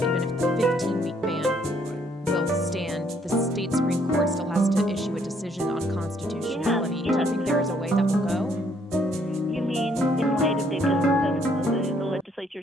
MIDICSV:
0, 0, Header, 1, 6, 480
1, 0, Start_track
1, 0, Key_signature, -3, "minor"
1, 0, Tempo, 416464
1, 1882, Time_signature, 4, 2, 24, 8
1, 14068, End_track
2, 0, Start_track
2, 0, Title_t, "Grand piano"
2, 0, Program_c, 0, 0
2, 191, Control_c, 0, 64, 127
2, 448, Note_on_c, 0, 65, 47
2, 937, Control_c, 0, 64, 0
2, 1119, Note_off_c, 0, 65, 0
2, 3808, Note_on_c, 0, 67, 48
2, 4012, Control_c, 0, 64, 127
2, 5298, Note_off_c, 0, 67, 0
2, 5738, Control_c, 0, 64, 0
2, 5919, Control_c, 0, 64, 127
2, 6450, Note_on_c, 0, 67, 51
2, 7415, Note_on_c, 0, 70, 47
2, 7656, Control_c, 0, 64, 0
2, 7839, Note_off_c, 0, 67, 0
2, 7845, Control_c, 0, 64, 127
2, 7855, Note_off_c, 0, 70, 0
2, 8364, Note_on_c, 0, 72, 53
2, 9576, Control_c, 0, 64, 0
2, 9756, Note_off_c, 0, 72, 0
2, 9807, Control_c, 0, 64, 127
2, 10277, Note_on_c, 0, 75, 53
2, 11250, Note_on_c, 0, 77, 43
2, 11494, Control_c, 0, 64, 0
2, 11672, Note_off_c, 0, 75, 0
2, 11691, Note_off_c, 0, 77, 0
2, 11730, Control_c, 0, 64, 127
2, 12687, Note_on_c, 0, 72, 38
2, 13412, Control_c, 0, 64, 0
2, 13597, Note_off_c, 0, 72, 0
2, 14068, End_track
3, 0, Start_track
3, 0, Title_t, "Steel pan"
3, 0, Program_c, 1, 114
3, 23, Note_on_c, 1, 70, 83
3, 486, Note_off_c, 1, 70, 0
3, 493, Note_on_c, 1, 72, 82
3, 714, Note_off_c, 1, 72, 0
3, 722, Note_on_c, 1, 71, 85
3, 1421, Note_on_c, 1, 69, 76
3, 1443, Note_off_c, 1, 71, 0
3, 1659, Note_off_c, 1, 69, 0
3, 1668, Note_on_c, 1, 72, 82
3, 2616, Note_on_c, 1, 70, 77
3, 2643, Note_off_c, 1, 72, 0
3, 2856, Note_off_c, 1, 70, 0
3, 2875, Note_on_c, 1, 74, 77
3, 3532, Note_off_c, 1, 74, 0
3, 3828, Note_on_c, 1, 58, 87
3, 4263, Note_off_c, 1, 58, 0
3, 4304, Note_on_c, 1, 60, 81
3, 4704, Note_off_c, 1, 60, 0
3, 4716, Note_on_c, 1, 63, 68
3, 4773, Note_on_c, 1, 62, 86
3, 4779, Note_off_c, 1, 63, 0
3, 5251, Note_on_c, 1, 55, 77
3, 5261, Note_off_c, 1, 62, 0
3, 5493, Note_off_c, 1, 55, 0
3, 5499, Note_on_c, 1, 56, 67
3, 6164, Note_off_c, 1, 56, 0
3, 7678, Note_on_c, 1, 58, 89
3, 8153, Note_off_c, 1, 58, 0
3, 8171, Note_on_c, 1, 60, 89
3, 8639, Note_off_c, 1, 60, 0
3, 8640, Note_on_c, 1, 62, 86
3, 9114, Note_off_c, 1, 62, 0
3, 9122, Note_on_c, 1, 55, 77
3, 9348, Note_off_c, 1, 55, 0
3, 9376, Note_on_c, 1, 56, 67
3, 10022, Note_off_c, 1, 56, 0
3, 11538, Note_on_c, 1, 60, 90
3, 11755, Note_off_c, 1, 60, 0
3, 11781, Note_on_c, 1, 61, 79
3, 11995, Note_on_c, 1, 63, 92
3, 11997, Note_off_c, 1, 61, 0
3, 12471, Note_off_c, 1, 63, 0
3, 12490, Note_on_c, 1, 61, 83
3, 12711, Note_off_c, 1, 61, 0
3, 12723, Note_on_c, 1, 61, 87
3, 13195, Note_off_c, 1, 61, 0
3, 13197, Note_on_c, 1, 60, 76
3, 13425, Note_off_c, 1, 60, 0
3, 13446, Note_on_c, 1, 58, 76
3, 14068, Note_off_c, 1, 58, 0
3, 14068, End_track
4, 0, Start_track
4, 0, Title_t, "Nylon-string guitar"
4, 0, Program_c, 2, 24
4, 0, Note_on_c, 2, 48, 56
4, 0, Note_on_c, 2, 53, 47
4, 0, Note_on_c, 2, 58, 43
4, 0, Note_on_c, 2, 63, 53
4, 403, Note_off_c, 2, 53, 0
4, 407, Note_off_c, 2, 58, 0
4, 408, Note_off_c, 2, 63, 0
4, 457, Note_on_c, 2, 53, 48
4, 464, Note_on_c, 2, 58, 44
4, 466, Note_on_c, 2, 63, 51
4, 892, Note_off_c, 2, 53, 0
4, 893, Note_off_c, 2, 58, 0
4, 896, Note_off_c, 2, 63, 0
4, 899, Note_off_c, 2, 48, 0
4, 932, Note_on_c, 2, 45, 67
4, 939, Note_on_c, 2, 55, 54
4, 939, Note_on_c, 2, 61, 56
4, 947, Note_on_c, 2, 64, 58
4, 1238, Note_off_c, 2, 55, 0
4, 1241, Note_off_c, 2, 61, 0
4, 1241, Note_off_c, 2, 64, 0
4, 1411, Note_on_c, 2, 55, 47
4, 1417, Note_on_c, 2, 61, 49
4, 1423, Note_on_c, 2, 64, 51
4, 1716, Note_off_c, 2, 55, 0
4, 1719, Note_off_c, 2, 61, 0
4, 1722, Note_off_c, 2, 64, 0
4, 1864, Note_off_c, 2, 45, 0
4, 1888, Note_on_c, 2, 56, 43
4, 1893, Note_on_c, 2, 50, 56
4, 1899, Note_on_c, 2, 60, 44
4, 1903, Note_on_c, 2, 65, 51
4, 2362, Note_off_c, 2, 56, 0
4, 2366, Note_off_c, 2, 60, 0
4, 2370, Note_off_c, 2, 65, 0
4, 2617, Note_on_c, 2, 53, 62
4, 2620, Note_on_c, 2, 59, 59
4, 2627, Note_on_c, 2, 62, 68
4, 2824, Note_off_c, 2, 50, 0
4, 2849, Note_on_c, 2, 43, 57
4, 3292, Note_off_c, 2, 53, 0
4, 3292, Note_off_c, 2, 59, 0
4, 3294, Note_off_c, 2, 62, 0
4, 3313, Note_on_c, 2, 53, 46
4, 3320, Note_on_c, 2, 59, 49
4, 3327, Note_on_c, 2, 62, 54
4, 3640, Note_off_c, 2, 53, 0
4, 3644, Note_off_c, 2, 59, 0
4, 3646, Note_off_c, 2, 62, 0
4, 3781, Note_off_c, 2, 43, 0
4, 3792, Note_on_c, 2, 48, 55
4, 3793, Note_on_c, 2, 53, 47
4, 3799, Note_on_c, 2, 58, 44
4, 3800, Note_on_c, 2, 63, 52
4, 4237, Note_off_c, 2, 53, 0
4, 4241, Note_off_c, 2, 63, 0
4, 4242, Note_off_c, 2, 58, 0
4, 4280, Note_on_c, 2, 53, 51
4, 4282, Note_on_c, 2, 58, 48
4, 4292, Note_on_c, 2, 63, 49
4, 4723, Note_off_c, 2, 53, 0
4, 4723, Note_off_c, 2, 58, 0
4, 4728, Note_off_c, 2, 63, 0
4, 4733, Note_off_c, 2, 48, 0
4, 4747, Note_on_c, 2, 43, 60
4, 4749, Note_on_c, 2, 53, 52
4, 4751, Note_on_c, 2, 58, 55
4, 5400, Note_off_c, 2, 53, 0
4, 5400, Note_off_c, 2, 58, 0
4, 5691, Note_off_c, 2, 43, 0
4, 5727, Note_on_c, 2, 56, 47
4, 5731, Note_on_c, 2, 48, 59
4, 5737, Note_on_c, 2, 58, 43
4, 5740, Note_on_c, 2, 64, 50
4, 6201, Note_off_c, 2, 56, 0
4, 6205, Note_off_c, 2, 58, 0
4, 6208, Note_off_c, 2, 64, 0
4, 6450, Note_on_c, 2, 58, 62
4, 6458, Note_on_c, 2, 64, 68
4, 6662, Note_off_c, 2, 48, 0
4, 6694, Note_on_c, 2, 43, 67
4, 7127, Note_off_c, 2, 58, 0
4, 7131, Note_off_c, 2, 64, 0
4, 7184, Note_on_c, 2, 56, 46
4, 7193, Note_on_c, 2, 58, 52
4, 7197, Note_on_c, 2, 64, 54
4, 7483, Note_off_c, 2, 56, 0
4, 7484, Note_off_c, 2, 64, 0
4, 7485, Note_off_c, 2, 58, 0
4, 7623, Note_off_c, 2, 43, 0
4, 7659, Note_on_c, 2, 58, 45
4, 7662, Note_on_c, 2, 53, 58
4, 7668, Note_on_c, 2, 63, 42
4, 7676, Note_on_c, 2, 68, 48
4, 7959, Note_off_c, 2, 58, 0
4, 7962, Note_off_c, 2, 63, 0
4, 7964, Note_off_c, 2, 68, 0
4, 8131, Note_on_c, 2, 58, 46
4, 8141, Note_on_c, 2, 63, 52
4, 8146, Note_on_c, 2, 68, 56
4, 8567, Note_off_c, 2, 58, 0
4, 8573, Note_off_c, 2, 63, 0
4, 8575, Note_off_c, 2, 68, 0
4, 8589, Note_off_c, 2, 53, 0
4, 8598, Note_on_c, 2, 58, 52
4, 8603, Note_on_c, 2, 48, 62
4, 8606, Note_on_c, 2, 68, 54
4, 9244, Note_off_c, 2, 58, 0
4, 9247, Note_off_c, 2, 68, 0
4, 9538, Note_off_c, 2, 48, 0
4, 9554, Note_on_c, 2, 44, 54
4, 9556, Note_on_c, 2, 54, 41
4, 9561, Note_on_c, 2, 60, 44
4, 9562, Note_on_c, 2, 63, 48
4, 10035, Note_off_c, 2, 54, 0
4, 10036, Note_off_c, 2, 63, 0
4, 10037, Note_off_c, 2, 60, 0
4, 10285, Note_on_c, 2, 54, 64
4, 10298, Note_on_c, 2, 60, 56
4, 10300, Note_on_c, 2, 63, 67
4, 10493, Note_off_c, 2, 44, 0
4, 10525, Note_on_c, 2, 51, 63
4, 10966, Note_off_c, 2, 54, 0
4, 10968, Note_off_c, 2, 60, 0
4, 10971, Note_off_c, 2, 63, 0
4, 11012, Note_on_c, 2, 54, 47
4, 11017, Note_on_c, 2, 60, 47
4, 11019, Note_on_c, 2, 63, 51
4, 11329, Note_off_c, 2, 54, 0
4, 11330, Note_off_c, 2, 60, 0
4, 11332, Note_off_c, 2, 63, 0
4, 11458, Note_off_c, 2, 51, 0
4, 11481, Note_on_c, 2, 53, 46
4, 11486, Note_on_c, 2, 49, 55
4, 11487, Note_on_c, 2, 60, 47
4, 11491, Note_on_c, 2, 63, 55
4, 11789, Note_off_c, 2, 53, 0
4, 11792, Note_off_c, 2, 60, 0
4, 11795, Note_off_c, 2, 63, 0
4, 11967, Note_on_c, 2, 53, 44
4, 11978, Note_on_c, 2, 60, 47
4, 11980, Note_on_c, 2, 63, 48
4, 12274, Note_off_c, 2, 53, 0
4, 12276, Note_off_c, 2, 60, 0
4, 12279, Note_off_c, 2, 63, 0
4, 12419, Note_off_c, 2, 49, 0
4, 12447, Note_on_c, 2, 44, 61
4, 12450, Note_on_c, 2, 53, 51
4, 12454, Note_on_c, 2, 60, 52
4, 12462, Note_on_c, 2, 63, 57
4, 12885, Note_off_c, 2, 53, 0
4, 12888, Note_off_c, 2, 60, 0
4, 12892, Note_off_c, 2, 63, 0
4, 12924, Note_on_c, 2, 53, 55
4, 12934, Note_on_c, 2, 60, 49
4, 12939, Note_on_c, 2, 63, 52
4, 13363, Note_off_c, 2, 53, 0
4, 13369, Note_off_c, 2, 60, 0
4, 13370, Note_off_c, 2, 63, 0
4, 13380, Note_off_c, 2, 44, 0
4, 13415, Note_on_c, 2, 50, 53
4, 13419, Note_on_c, 2, 60, 45
4, 13426, Note_on_c, 2, 65, 51
4, 14068, Note_off_c, 2, 50, 0
4, 14068, Note_off_c, 2, 60, 0
4, 14068, Note_off_c, 2, 65, 0
4, 14068, End_track
5, 0, Start_track
5, 0, Title_t, "Trombone"
5, 0, Program_c, 3, 57
5, 11474, Note_on_c, 3, 51, 85
5, 13397, Note_on_c, 3, 55, 96
5, 13415, Note_off_c, 3, 51, 0
5, 14068, Note_off_c, 3, 55, 0
5, 14068, End_track
6, 0, Start_track
6, 0, Title_t, "Drums"
6, 219, Note_on_c, 9, 82, 26
6, 335, Note_off_c, 9, 82, 0
6, 453, Note_on_c, 9, 82, 50
6, 568, Note_off_c, 9, 82, 0
6, 693, Note_on_c, 9, 82, 57
6, 809, Note_off_c, 9, 82, 0
6, 935, Note_on_c, 9, 82, 55
6, 1050, Note_off_c, 9, 82, 0
6, 1176, Note_on_c, 9, 82, 23
6, 1291, Note_off_c, 9, 82, 0
6, 1654, Note_on_c, 9, 82, 55
6, 1769, Note_off_c, 9, 82, 0
6, 1894, Note_on_c, 9, 82, 58
6, 2009, Note_off_c, 9, 82, 0
6, 2136, Note_on_c, 9, 82, 23
6, 2251, Note_off_c, 9, 82, 0
6, 2610, Note_on_c, 9, 82, 56
6, 2725, Note_off_c, 9, 82, 0
6, 2843, Note_on_c, 9, 82, 58
6, 2958, Note_off_c, 9, 82, 0
6, 3087, Note_on_c, 9, 82, 21
6, 3202, Note_off_c, 9, 82, 0
6, 3323, Note_on_c, 9, 82, 45
6, 3438, Note_off_c, 9, 82, 0
6, 3566, Note_on_c, 9, 82, 58
6, 3682, Note_off_c, 9, 82, 0
6, 3801, Note_on_c, 9, 82, 62
6, 3917, Note_off_c, 9, 82, 0
6, 4036, Note_on_c, 9, 82, 24
6, 4152, Note_off_c, 9, 82, 0
6, 4278, Note_on_c, 9, 82, 47
6, 4393, Note_off_c, 9, 82, 0
6, 4513, Note_on_c, 9, 82, 60
6, 4628, Note_off_c, 9, 82, 0
6, 4759, Note_on_c, 9, 82, 53
6, 4874, Note_off_c, 9, 82, 0
6, 5000, Note_on_c, 9, 82, 23
6, 5115, Note_off_c, 9, 82, 0
6, 5243, Note_on_c, 9, 82, 44
6, 5358, Note_off_c, 9, 82, 0
6, 5485, Note_on_c, 9, 82, 64
6, 5600, Note_off_c, 9, 82, 0
6, 5727, Note_on_c, 9, 82, 55
6, 5843, Note_off_c, 9, 82, 0
6, 5967, Note_on_c, 9, 82, 26
6, 6082, Note_off_c, 9, 82, 0
6, 6446, Note_on_c, 9, 82, 62
6, 6561, Note_off_c, 9, 82, 0
6, 6690, Note_on_c, 9, 82, 63
6, 6806, Note_off_c, 9, 82, 0
6, 6930, Note_on_c, 9, 82, 23
6, 7045, Note_off_c, 9, 82, 0
6, 7159, Note_on_c, 9, 82, 46
6, 7274, Note_off_c, 9, 82, 0
6, 7399, Note_on_c, 9, 82, 55
6, 7514, Note_off_c, 9, 82, 0
6, 7647, Note_on_c, 9, 82, 54
6, 7762, Note_off_c, 9, 82, 0
6, 7888, Note_on_c, 9, 82, 25
6, 8003, Note_off_c, 9, 82, 0
6, 8364, Note_on_c, 9, 82, 62
6, 8479, Note_off_c, 9, 82, 0
6, 8602, Note_on_c, 9, 82, 55
6, 8717, Note_off_c, 9, 82, 0
6, 8840, Note_on_c, 9, 82, 21
6, 8955, Note_off_c, 9, 82, 0
6, 9076, Note_on_c, 9, 82, 47
6, 9192, Note_off_c, 9, 82, 0
6, 9317, Note_on_c, 9, 82, 59
6, 9433, Note_off_c, 9, 82, 0
6, 9553, Note_on_c, 9, 82, 55
6, 9668, Note_off_c, 9, 82, 0
6, 9797, Note_on_c, 9, 82, 26
6, 9912, Note_off_c, 9, 82, 0
6, 10279, Note_on_c, 9, 82, 58
6, 10394, Note_off_c, 9, 82, 0
6, 10518, Note_on_c, 9, 82, 56
6, 10633, Note_off_c, 9, 82, 0
6, 10762, Note_on_c, 9, 82, 22
6, 10877, Note_off_c, 9, 82, 0
6, 11234, Note_on_c, 9, 82, 60
6, 11350, Note_off_c, 9, 82, 0
6, 11478, Note_on_c, 9, 82, 62
6, 11593, Note_off_c, 9, 82, 0
6, 11722, Note_on_c, 9, 82, 23
6, 11838, Note_off_c, 9, 82, 0
6, 11964, Note_on_c, 9, 82, 47
6, 12080, Note_off_c, 9, 82, 0
6, 12207, Note_on_c, 9, 82, 58
6, 12322, Note_off_c, 9, 82, 0
6, 12444, Note_on_c, 9, 82, 58
6, 12559, Note_off_c, 9, 82, 0
6, 12689, Note_on_c, 9, 82, 22
6, 12804, Note_off_c, 9, 82, 0
6, 13160, Note_on_c, 9, 82, 58
6, 13276, Note_off_c, 9, 82, 0
6, 13408, Note_on_c, 9, 82, 58
6, 13523, Note_off_c, 9, 82, 0
6, 13640, Note_on_c, 9, 82, 25
6, 13755, Note_off_c, 9, 82, 0
6, 14068, End_track
0, 0, End_of_file